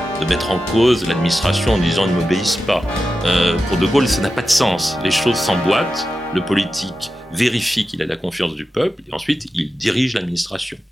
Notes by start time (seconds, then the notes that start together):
Already playing: D#2 A#2 G#3 C4 D4 F4 G4 A#4 C5 D5 G5
0.15 ride
0.28 D2 A#2 G#3 C4 D4 F4 G#4 C5 F5, kick, ride
0.66 F2 A#2 G#3 C4 D4 F4 A#4, kick, hi-hat pedal, ride
0.80 D2
0.92 A#1, snare
1.03 D#2 D#3 F3 G3 A#3 C#4 D#4 F4 G4 A#4, kick, ride
1.08 A#3 F4 G4 C#5
1.43 G2 D#3 F3 G3 A#3 C#4 D#4 F4 G4 A#4 D#5, kick, hi-hat pedal, ride
1.67 F3 G#3 C4 D4 F4 G#4 D5, kick, crash
1.81 A#2 G#3 C4 D4 F4 G#4
2.05 G#3 C4 D4 F4, snare
2.19 F2 A#2 G#3 C4 D4, hi-hat pedal
2.32 snare
2.45 snare
2.56 A#1 A#2 G#3 B3 D4, kick, snare, ride
2.83 F3 G#3 B3 D4 F4 G#4 D5, kick
2.96 A1 A#2 G#3 B3 D4 F4 A#4, kick, snare, hi-hat pedal, ride
3.21 F3 G#3 B3 D4 F4 B4, ride
3.33 G#1 A#2 G#3 B3 D4, kick, ride
3.58 D3 F3 G#3 A#3 D4 F4 A#4, kick, crash
3.72 A#1 A#2 G#3 B3 D4, hi-hat pedal
3.84 snare
3.97 G3 C#4 D#4 F4 C5, snare
4.06 D#2 D#3, kick, crash
4.10 D#3 G3 A#3 C#4 F4 G4 A#4 D#5
4.16 C#4 F4
4.35 cymbal swell
4.48 A#4
4.56 C#5
4.64 F5
4.73 A#5
4.83 C#6
4.94 F6
5.06 A#6
5.18 C#7